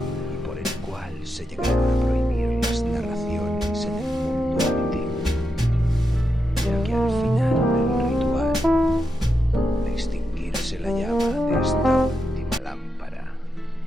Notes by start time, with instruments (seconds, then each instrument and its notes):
Already playing: upright bass F2, grand piano C3 F3 G#3 D#4 G4
0.65 brush sweep, snare, hi-hat pedal
1.58 grand piano A#3 F4
1.63 upright bass A#1, grand piano C4, brush sweep, snare
1.67 trombone C4, grand piano D4 G#4
2.35 trombone A#3
2.62 brush sweep, snare, hi-hat pedal
2.95 upright bass D2
3.01 trombone G#3
3.29 upright bass E2
3.61 upright bass D#2, brush sweep, snare
4.00 trombone C4
4.56 grand piano F3 A#3, brush sweep, snare, hi-hat pedal
4.60 grand piano D4 D#4
4.66 grand piano G4
4.93 upright bass F2
5.25 upright bass D2, snare
5.58 upright bass A#1, brush sweep, snare
6.56 brush sweep, snare, hi-hat pedal
6.63 trombone G3
6.88 trombone A#3
7.10 trombone A3
7.24 upright bass B1
7.38 trombone C4
7.51 grand piano E3 G#3
7.56 upright bass C2, grand piano A#3 C4, brush sweep
7.62 trombone A#3, grand piano G4
7.88 trombone B3
8.10 trombone C4
8.40 trombone D4
8.54 brush sweep, snare, hi-hat pedal
8.64 trombone E4
8.88 upright bass E2
9.21 upright bass A#1, snare
9.53 upright bass G1, grand piano A#3 C4 D4 G#4, brush sweep
10.54 brush sweep, snare, hi-hat pedal
10.84 trombone G3
11.07 trombone A#3
11.19 snare
11.34 trombone D4
11.50 upright bass F1, grand piano F3 G#3 C4, brush sweep
11.55 grand piano D#4 G4
11.59 trombone D#4
11.84 trombone C4
12.52 brush sweep, snare, hi-hat pedal